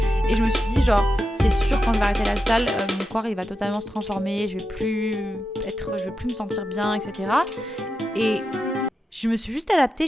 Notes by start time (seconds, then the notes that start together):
Already playing: E1 A5
0.02 G4, closed hi-hat
0.24 A4
0.33 cross-stick, closed hi-hat
0.45 A4
0.55 snare, closed hi-hat
0.76 E1 B4, kick, closed hi-hat
0.97 G4 B5, closed hi-hat
1.19 E4 A5, cross-stick, closed hi-hat
1.40 E1 G4 G5, kick, snare, closed hi-hat
1.51 snare
1.61 snare
1.72 F#4, snare, closed hi-hat
1.83 snare
1.94 G4, snare
2.04 snare, closed hi-hat
2.15 G4, snare
2.25 snare, closed hi-hat
2.36 snare
2.46 B4, snare
2.58 snare, closed hi-hat
2.68 G4, snare
2.79 snare, closed hi-hat
2.89 snare, closed hi-hat
3.00 snare
3.10 A4, closed hi-hat
3.42 G4, closed hi-hat
3.64 A4
3.74 closed hi-hat
3.86 A4
3.95 closed hi-hat
4.01 closed hi-hat
4.07 closed hi-hat
4.12 closed hi-hat
4.16 C#5
4.38 A4, closed hi-hat
4.59 F#4, closed hi-hat
4.80 A4, closed hi-hat
5.12 G4, closed hi-hat
5.34 A4
5.55 A4, closed hi-hat
5.62 closed hi-hat
5.69 closed hi-hat
5.87 C#5
5.98 closed hi-hat
6.08 A4
6.29 closed hi-hat
6.50 A4, closed hi-hat, swell
6.83 G4, closed hi-hat
7.05 A4
7.14 closed hi-hat
7.26 A4
7.36 closed hi-hat
7.41 closed hi-hat
7.47 closed hi-hat
7.52 closed hi-hat
7.57 B4
7.78 G4, closed hi-hat
7.99 E4, closed hi-hat
8.21 G4, closed hi-hat
8.53 F#4, closed hi-hat
8.75 G4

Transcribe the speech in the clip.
Et je me suis dit, genre, c'est sûr, quand je vais arrêter la salle, euh, mon corps, il va totalement se transformer. Je vais plus être, je vais plus me sentir bien, etc. Et je me suis juste adaptée.